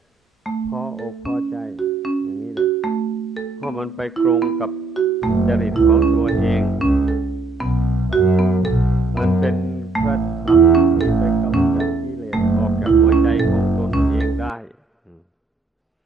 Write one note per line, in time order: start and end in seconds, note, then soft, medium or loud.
0.46 0.81 A3 medium
0.99 1.16 A4 medium
1.25 1.60 C#4 medium
1.79 1.96 F#4 soft
2.05 2.40 C#4 medium
2.57 2.75 F#4 medium
2.84 3.19 A3 medium
3.36 3.54 A4 medium
3.63 3.98 B3 medium
4.16 4.34 E4 medium
4.42 4.78 B3 medium
4.96 5.14 F#4 medium
5.23 5.66 F#1 medium
5.23 5.59 A3 medium
5.76 6.19 C#2 medium
5.76 5.94 E4 medium
6.02 6.20 C#4 medium
6.29 6.72 F#1 medium
6.29 6.64 A4 medium
6.81 7.04 C#2 medium
6.81 6.99 C#4 medium
7.08 7.43 A4 medium
7.60 8.04 B1 medium
7.60 7.96 B3 medium
8.13 8.56 F#2 medium
8.13 8.30 F#4 medium
8.39 8.57 B3 medium
8.65 9.08 B1 medium
8.65 9.00 A4 medium
9.17 9.40 F#2 medium
9.17 9.35 B3 medium
9.43 9.78 A4 medium
9.95 10.39 A1 medium
9.95 10.30 A3 medium
10.48 10.92 E2 medium
10.48 10.65 E4 medium
10.75 10.92 C#4 medium
11.01 11.44 A1 medium
11.01 11.36 A4 medium
11.54 11.75 E2 medium
11.54 11.71 C#4 medium
11.80 12.15 A4 medium
12.33 12.76 F#1 medium
12.33 12.68 A3 medium
12.86 13.29 C#2 medium
12.86 13.04 E4 medium
13.12 13.30 C#4 medium
13.40 13.83 F#1 medium
13.40 13.75 A4 medium
13.93 14.15 C#2 medium
13.93 14.11 C#4 medium
14.21 14.50 A4 medium